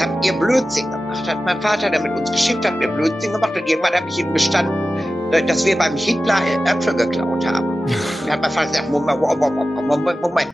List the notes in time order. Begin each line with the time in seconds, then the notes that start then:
Already playing: E2 E3 A3 C#4 G4
0.15 A#4
0.51 D2 F3 A3 D4 A4
1.75 F2 F3 A3 F5
2.51 E5
2.87 A2 D5
3.60 C5
3.95 G2 E3 G3 C4 A#4
4.67 D5
5.03 F2 F3 A3 C4 C5
5.38 G3
5.73 G#3
6.06 F2 F3 C4 C#5
6.78 C5
7.13 F3 G#3 A#4
7.83 G#4
8.17 D#2 G3 A#3 D#4 G4
8.89 A#4
9.26 G#1 D#3 C4 D#4 G#4
10.30 C#2 G#3 C#4 A#4